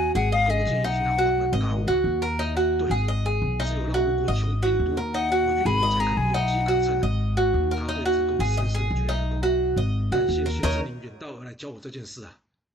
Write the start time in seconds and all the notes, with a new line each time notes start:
Already playing: F#4 G#5
0.15 G#1 G#4 F#5
0.32 D#5 F5
0.50 G#4 D#5
0.67 B1
0.84 D#4 F#5
1.18 F#4
1.52 G#1 D#5
1.87 C#2 F#4
2.04 D#2
2.22 A#4
2.39 D#4
2.57 F#4
2.90 G#1 G#4
3.08 D#5
3.26 G#4
3.42 B1
3.60 D#4
3.94 F#4
4.28 G#1 D#5
4.63 F#4
4.79 D#2
4.97 A#4
5.14 D#4 F#5
5.32 F#4
5.65 G#1 G#4 B5
5.83 D#5
6.00 G#4 A#5
6.17 B1 G#5
6.34 D#4 F#5
6.68 F#4
7.03 G#1 D#5
7.37 F#4
7.54 D#2
7.71 A#4
7.89 D#4
8.05 F#4
8.39 G#1 G#4
8.57 D#5
8.75 G#4
8.91 B1
9.09 D#4
9.43 F#4
9.76 G#1 D#5
10.12 C#2 F#4
10.29 D#2
10.46 A#4
10.63 D#2 D#4 A#4 C#5